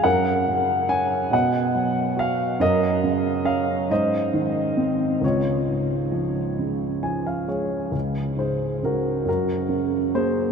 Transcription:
0.04 F#2 A#4 F#5
0.48 C#3
0.89 C#4 G#5
1.31 B2 D#5 F#5
1.75 F#3
2.17 F#4 F5
2.60 F#2 A#4 D#5
3.04 C#3
3.45 C#4 F5
3.89 G#2 C5 D#5
4.34 D#3
4.77 C4
5.21 C#2 F4 C#5
5.67 G#2
6.12 F3
6.59 C#3
7.03 F3 G#5
7.26 F5
7.48 G#3 C#5
7.92 C#2
8.36 G#2 G#4 C5
8.83 C#3 F#4 A#4
9.25 F#2 F#4 A#4
9.69 C#3
10.14 A#3 G#4 C5

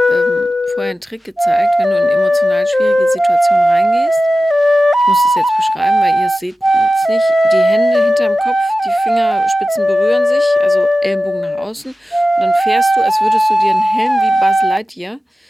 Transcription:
Already playing: B4
1.38 F5
1.84 D5
2.73 C5
3.18 F5
4.07 E5
4.51 D5
4.93 B5
5.37 A5
5.44 B5
5.49 A5
5.78 G5
6.62 G5
7.05 E5
7.95 D5
8.39 G5
8.70 A5
8.79 G5
8.88 F5
8.98 G5
9.08 F5
9.31 G5
9.68 E5
9.78 D5
12.12 F5
12.60 G5
13.09 A5
14.06 G5

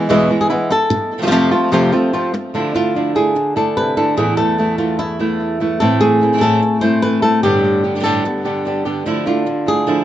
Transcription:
0.09 E2 B2 E3 G#3 B3 E4
0.29 E3 G#3 B3 E4
0.41 G#4
0.50 E3 G#3 B3 E4, muted nylon-string guitar stroke
0.70 A4, muted nylon-string guitar stroke
0.91 muted nylon-string guitar stroke
1.18 C3 F3 A3 C4 F4
1.23 C3 F3 A3 C4 F4
1.27 C3 F3 A3 C4 F4
1.32 F2 C3 F3 A3 C4 F4
1.52 F3 A3 C4 F4
1.72 F2 C3 F3 A3 C4 F4
1.93 F3 A3 C4 F4
2.13 F3 A3 C4 F4, muted nylon-string guitar stroke
2.34 muted nylon-string guitar stroke
2.54 D3 F3 A3 D4 E4 F4
2.74 A3 D4 E4 F4
2.95 F3 A3 D4 E4
3.15 A3 D4 E4 G#4
3.35 muted nylon-string guitar stroke
3.56 A3 D4 E4 A4
3.77 C3 B4
3.97 D3 A3 D4 E4 A4
4.17 E2 A2 E3 A3 B3 E4 G#4
4.37 E3 A3 B3 E4 A4
4.58 E3 A3 B3 E4
4.78 E3 A3 B3 E4 F4
4.99 E4, muted nylon-string guitar stroke
5.19 E3 A3 B3 E4
5.60 E3 A3 B3 E4
5.80 A2 E3 A3 C4 E4 A4
6.01 A3 G#4
6.21 A3 C4 E4
6.33 E3 A3 C4 E4
6.37 E3 A3 C4 E4
6.41 A2 E3 A3 C4 E4 A4
6.62 muted nylon-string guitar stroke
6.81 A3 C4 E4 C5
7.02 E3 A3 C4 E4 B4
7.22 A3 C4 E4 A4
7.43 G2 A2 D3 G3 B3 D4 G4
7.64 D3
7.84 D3 G3 B3 G4
7.95 A2 D3 G3 B3 G4
8.00 A2 D3 G3 B3 G4 A4
8.04 G2 A2 D3 G3 B3 G4
8.25 B3, muted nylon-string guitar stroke
8.45 D3 G3 B3 G4
8.65 D3 G3 B3 D4 G4
8.85 D3 G3 B3 G4
9.06 D3 F3 A3 D4 E4
9.26 A3 D4 E4 F4
9.46 muted nylon-string guitar stroke
9.66 A3 D4 E4 G#4
9.86 D3 F3 A3 D4 E4

